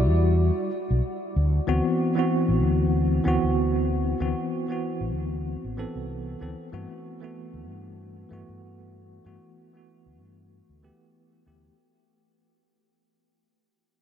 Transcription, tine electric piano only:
0.00 0.69 G3 medium
0.00 0.70 E4 medium
0.00 0.70 F#4 medium
0.00 0.71 D5 medium
1.67 2.12 E3 medium
1.67 2.13 B3 medium
1.67 2.13 C4 medium
1.67 2.13 F#4 medium
2.15 3.22 E3 medium
2.15 3.22 B3 medium
2.15 3.23 C4 medium
2.15 3.23 F#4 medium
3.24 4.16 E3 medium
3.24 4.17 B3 medium
3.24 4.17 C4 medium
3.24 4.18 F#4 loud
4.20 4.65 E3 medium
4.20 4.65 B3 medium
4.20 4.66 C4 medium
4.20 4.66 F#4 medium
4.68 5.74 E3 medium
4.68 5.75 B3 medium
4.68 5.75 C4 medium
4.68 5.76 F#4 medium
5.78 6.38 E3 medium
5.78 6.38 B3 medium
5.78 6.38 C4 medium
5.78 6.39 A4 medium
6.41 6.67 E3 medium
6.41 6.68 B3 medium
6.41 6.68 C4 medium
6.41 6.68 A4 medium
6.72 7.17 E3 medium
6.72 7.18 A3 medium
6.72 7.18 B3 medium
6.72 7.18 F#4 medium
7.20 8.27 E3 medium
7.20 8.27 A3 medium
7.20 8.28 B3 medium
7.20 8.29 F#4 medium
8.29 9.22 E3 medium
8.29 9.22 A3 medium
8.29 9.23 B3 medium
8.29 9.23 F#4 medium
9.25 9.70 E3 medium
9.25 9.71 A3 medium
9.25 9.71 B3 medium
9.25 9.71 F#4 medium
9.73 10.79 E3 medium
9.73 10.80 A3 medium
9.73 10.81 B3 medium
9.73 10.81 F#4 medium
10.83 11.43 E3 medium
10.83 11.43 A3 medium
10.83 11.44 B3 medium
10.83 11.44 G4 medium
11.46 11.73 E3 medium
11.46 11.73 A3 medium
11.46 11.73 B3 medium
11.46 11.74 G4 medium

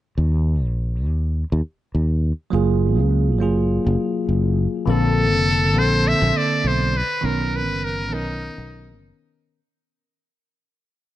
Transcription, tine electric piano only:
2.50 3.37 F#3 medium
2.50 3.38 A#3 medium
2.50 3.38 F4 medium
2.54 3.39 G#4 medium
3.39 4.84 F#3 medium
3.39 4.85 A#3 medium
3.39 4.85 F4 medium
3.39 4.86 G#4 medium
4.86 5.72 D3 medium
4.86 5.73 A#3 medium
4.86 5.74 C4 medium
4.90 5.74 A4 medium
5.74 6.91 D3 medium
5.74 6.92 A#3 medium
5.74 6.93 C4 medium
5.78 6.93 A4 medium
7.21 8.08 D#3 medium
7.21 8.08 B3 medium
7.21 8.09 C#4 medium
7.26 8.10 A#4 medium
8.09 9.54 D#3 medium
8.09 9.55 B3 medium
8.09 9.56 C#4 medium
8.09 9.56 A#4 medium

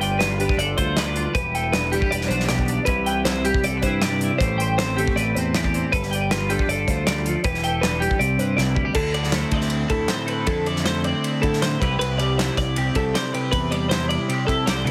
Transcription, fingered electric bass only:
0.00 0.46 G1 medium
0.57 0.73 G1 medium
0.78 1.26 D2 medium
1.35 1.99 E1 medium
2.11 2.27 E1 medium
2.29 2.78 B1 medium
2.87 3.51 C2 medium
3.64 3.80 C2 medium
3.83 4.30 G2 medium
4.40 5.04 A1 medium
5.16 5.32 A1 medium
5.35 5.83 E2 medium
5.93 6.56 G1 medium
6.68 6.84 G1 medium
6.88 7.35 D2 medium
7.45 8.08 E1 medium
8.19 8.36 C2 medium
8.38 8.54 G2 medium
8.58 8.75 C2 medium
8.76 8.94 D2 medium
8.95 9.43 D2 medium
9.52 9.84 D2 medium
9.90 10.06 D2 medium
10.47 11.11 F2 medium
11.44 11.75 D3 medium
11.81 11.97 C2 medium
12.00 12.48 C2 medium
12.57 12.89 C2 medium
12.96 13.12 C2 medium
13.52 14.16 E2 medium
14.48 14.64 C3 medium
14.66 14.84 C2 medium
14.86 14.91 D2 medium

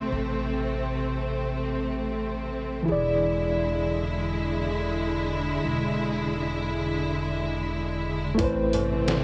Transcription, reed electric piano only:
0.00 2.81 A3 medium
0.00 2.83 E4 medium
0.00 2.84 B4 medium
0.00 2.86 C5 medium
2.83 8.33 E3 medium
2.83 8.34 E4 medium
2.89 8.36 G#4 medium
2.89 8.38 D5 medium
8.35 9.24 A3 medium
8.35 9.24 E4 medium
8.41 9.24 B4 medium
8.41 9.24 C5 loud

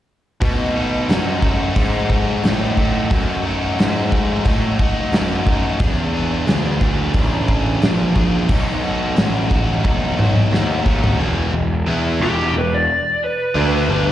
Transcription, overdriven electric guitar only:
0.41 0.74 B2 medium
0.41 0.76 F#3 medium
0.41 0.76 A3 medium
0.41 0.76 D#4 medium
0.41 0.77 F#4 medium
0.75 1.08 B2 medium
0.75 1.09 F#3 medium
0.75 1.09 A3 medium
0.75 1.10 D#4 medium
0.75 1.10 F#4 medium
1.09 1.41 B2 medium
1.09 1.41 F#3 medium
1.09 1.42 A3 medium
1.09 1.43 D#4 medium
1.09 1.43 F#4 medium
1.41 1.74 B2 medium
1.41 1.74 F#3 medium
1.41 1.75 A3 medium
1.41 1.75 D#4 medium
1.41 1.76 F#4 medium
1.75 2.09 B2 medium
1.75 2.09 F#3 medium
1.75 2.10 A3 medium
1.75 2.11 D#4 medium
1.75 2.11 F#4 medium
2.10 2.43 B2 medium
2.10 2.44 F#3 medium
2.10 2.44 A3 medium
2.10 2.45 D#4 medium
2.10 2.45 F#4 medium
2.44 2.76 B2 medium
2.44 2.77 F#3 medium
2.44 2.78 A3 medium
2.44 2.78 D#4 medium
2.44 2.78 F#4 medium
2.77 3.09 B2 medium
2.77 3.10 F#3 medium
2.77 3.11 A3 medium
2.77 3.11 D#4 medium
2.77 3.11 F#4 medium
3.10 3.42 B2 medium
3.10 3.43 F#3 medium
3.10 3.44 A3 medium
3.10 3.44 D#4 medium
3.10 3.44 F#4 medium
3.43 3.76 B2 medium
3.43 3.78 F#3 medium
3.43 3.78 A3 medium
3.43 3.79 D#4 medium
3.43 3.78 F#4 medium
3.77 4.12 B2 medium
3.77 4.13 F#3 medium
3.77 4.13 A3 medium
3.77 4.14 D#4 medium
3.77 4.14 F#4 medium
4.13 4.45 B2 medium
4.13 4.46 F#3 medium
4.13 4.46 A3 medium
4.13 4.46 D#4 medium
4.13 4.47 F#4 medium
4.46 4.79 B2 medium
4.46 4.79 F#3 medium
4.46 4.80 A3 medium
4.46 4.80 D#4 medium
4.46 4.81 F#4 medium
4.80 5.12 B2 medium
4.80 5.12 F#3 medium
4.80 5.13 A3 medium
4.80 5.14 D#4 medium
4.80 5.14 F#4 medium
5.13 5.46 B2 medium
5.13 5.47 F#3 medium
5.13 5.47 A3 medium
5.13 5.48 D#4 medium
5.13 5.48 F#4 medium
5.47 5.79 B2 medium
5.47 5.79 F#3 medium
5.47 5.79 A3 medium
5.47 5.80 D#4 medium
5.47 5.80 F#4 medium
5.80 6.11 E3 medium
5.80 6.13 B3 medium
5.80 6.13 D4 medium
5.80 6.14 G#4 medium
6.12 6.46 E3 medium
6.12 6.48 B3 medium
6.12 6.47 D4 medium
6.12 6.48 G#4 medium
6.48 6.79 E3 medium
6.48 6.81 B3 medium
6.48 6.81 D4 medium
6.48 6.81 G#4 medium
6.80 7.14 E3 medium
6.80 7.15 B3 medium
6.80 7.15 D4 medium
6.80 7.15 G#4 medium
7.15 7.46 E3 medium
7.15 7.48 B3 medium
7.15 7.48 D4 medium
7.15 7.49 G#4 medium
7.47 7.80 E3 medium
7.47 7.81 B3 medium
7.47 7.81 D4 medium
7.47 7.81 G#4 medium
7.81 8.14 E3 medium
7.81 8.16 B3 medium
7.81 8.16 D4 medium
7.81 8.16 G#4 medium
8.16 8.48 E3 medium
8.16 8.50 B3 medium
8.16 8.48 D4 medium
8.16 8.49 G#4 medium
8.49 8.81 B2 medium
8.49 8.82 F#3 medium
8.49 8.82 A3 medium
8.49 8.83 D#4 medium
8.49 8.83 F#4 medium
8.82 9.14 B2 medium
8.82 9.15 F#3 medium
8.82 9.16 A3 medium
8.82 9.16 D#4 medium
8.82 9.17 F#4 medium
9.16 9.48 B2 medium
9.16 9.48 F#3 medium
9.16 9.49 A3 medium
9.16 9.49 D#4 medium
9.16 9.50 F#4 medium
9.49 9.81 B2 medium
9.49 9.81 F#3 medium
9.49 9.82 A3 medium
9.49 9.82 D#4 medium
9.49 9.83 F#4 medium
9.82 10.15 B2 medium
9.82 10.16 F#3 medium
9.82 10.17 A3 medium
9.82 10.17 D#4 medium
9.82 10.18 F#4 medium
10.17 10.49 B2 medium
10.17 10.50 F#3 medium
10.17 10.51 A3 medium
10.17 10.51 D#4 medium
10.17 10.52 F#4 medium
10.51 10.83 B2 medium
10.51 10.83 F#3 medium
10.51 10.84 A3 medium
10.51 10.84 D#4 medium
10.51 10.85 F#4 medium
10.84 11.17 B2 medium
10.84 11.17 F#3 medium
10.84 11.18 A3 medium
10.84 11.18 D#4 medium
10.84 11.18 F#4 medium
11.18 11.52 E2 medium
11.18 11.52 B2 medium
11.18 11.53 E3 medium
11.53 11.81 E2 medium
11.53 11.81 B2 medium
11.86 12.20 E3 medium
11.86 12.20 B3 medium
11.86 12.21 E4 medium
12.21 12.53 E2 medium
12.21 12.53 B2 loud
12.21 12.54 E3 medium
12.54 12.81 E2 medium
12.54 12.82 B2 medium
13.54 13.88 D3 medium
13.54 13.88 A3 loud
13.54 13.89 D4 medium
13.88 14.12 G2 medium
13.88 14.12 D3 medium
13.88 14.12 G3 loud

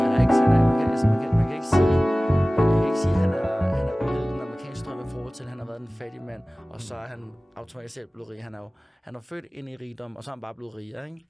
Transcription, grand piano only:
0.00 0.29 B3 medium
0.00 0.29 C#4 medium
0.00 0.30 E4 medium
0.00 0.10 G4 medium
0.29 1.04 B3 medium
0.29 1.04 C#4 medium
0.29 1.04 E4 medium
0.29 1.05 G4 medium
1.72 1.80 G3 medium
1.72 2.43 C#4 medium
1.72 2.43 E4 medium
1.72 2.43 F#4 loud
1.78 2.46 A3 medium
2.57 3.33 A3 medium
2.57 3.33 C#4 medium
2.57 3.33 E4 medium
2.57 3.33 F#4 loud
3.15 3.31 B4 medium
3.32 3.43 C#5 medium
3.44 3.60 E5 medium
3.61 3.72 C#5 medium
3.72 3.88 B4 medium
3.89 4.16 A4 medium
4.00 4.71 A3 loud
4.00 4.71 C#4 medium
4.00 4.72 D4 medium
4.00 4.09 F4 medium
4.08 4.75 F#4 loud
4.86 5.61 A3 medium
4.86 5.61 C#4 medium
4.86 5.62 D4 medium
4.86 5.62 F#4 medium
6.01 6.17 F#5 medium
6.18 6.45 E5 medium
6.46 6.73 D5 medium
6.57 6.95 G3 medium
6.57 6.95 B3 medium
6.57 6.95 D4 medium
6.57 6.96 F#4 loud
7.14 7.90 G3 medium
7.14 7.90 B3 medium
7.14 7.90 D4 medium
7.14 7.23 F4 medium
7.22 7.93 F#4 medium
8.30 8.56 E5 medium
8.57 8.78 G3 medium
8.57 8.78 B3 medium
8.57 8.78 D4 medium
8.57 8.78 F#4 medium
8.57 8.84 A5 medium

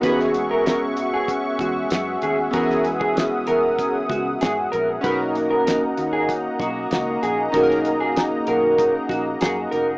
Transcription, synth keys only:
0.01 2.48 B3 medium
0.01 2.49 C#4 medium
0.01 2.50 F#4 medium
0.06 2.51 G#4 medium
2.51 4.98 B3 medium
2.51 4.99 C#4 medium
2.51 5.00 F#4 medium
2.56 5.01 G#4 medium
5.01 7.48 C#4 medium
5.01 7.49 D#4 medium
5.01 7.50 F#4 medium
5.06 7.51 A#4 medium
7.52 9.98 C#4 medium
7.52 9.98 D#4 medium
7.52 9.98 F#4 medium
7.57 7.62 G#4 medium
7.63 9.98 A#4 medium

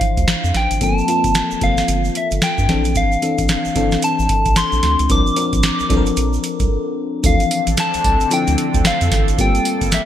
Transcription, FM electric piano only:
0.00 0.29 E3 medium
0.00 0.81 F3 medium
0.00 0.83 D4 medium
0.00 0.83 E4 medium
0.00 0.84 C5 medium
0.81 1.03 F3 medium
0.81 1.03 A#3 medium
0.81 1.03 C4 medium
0.81 1.03 A4 medium
1.08 1.51 F3 medium
1.08 1.52 A#3 medium
1.08 1.52 C4 medium
1.08 1.52 F4 medium
1.61 2.43 F3 medium
1.61 2.43 A#3 medium
1.61 2.43 C4 medium
1.61 2.44 A4 medium
2.68 3.14 E3 medium
2.68 3.14 C4 medium
2.68 3.14 D4 medium
2.68 3.14 A4 medium
3.22 3.66 E3 medium
3.22 3.66 C4 medium
3.22 3.66 D4 medium
3.22 3.66 A4 medium
3.75 4.57 E3 medium
3.75 4.57 C4 medium
3.75 4.58 D4 medium
3.75 4.58 A4 loud
5.09 5.31 F3 medium
5.09 5.32 C4 medium
5.09 5.32 D4 medium
5.09 5.32 A#4 medium
5.36 5.80 F3 medium
5.36 5.80 C4 medium
5.36 5.80 D4 medium
5.36 5.80 A#4 medium
5.89 6.71 F3 medium
5.89 6.72 C4 medium
5.89 6.72 D4 medium
5.89 5.98 A4 medium
5.97 6.75 A#4 loud
7.23 8.06 E3 medium
7.23 8.05 F3 medium
7.23 8.05 C4 medium
7.23 8.05 D4 medium
7.23 8.06 A4 medium
8.30 9.12 F3 medium
8.30 9.13 C4 medium
8.30 9.13 D4 medium
8.30 9.13 E4 medium
8.30 9.13 A4 medium
9.38 10.06 G3 medium
9.38 10.06 A#3 medium
9.38 10.06 C4 medium
9.38 10.06 F4 medium
9.38 10.06 A4 medium

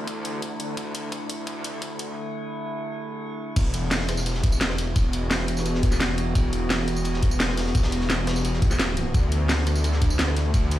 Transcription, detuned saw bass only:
0.00 0.76 D2 loud
0.77 2.15 D2 loud
3.56 4.94 E1 loud
4.96 6.34 E1 loud
6.35 7.74 E1 loud
7.75 8.08 E1 loud
8.10 8.43 E1 loud
8.45 9.13 E1 loud
9.14 10.53 D2 loud
10.54 10.79 D2 loud

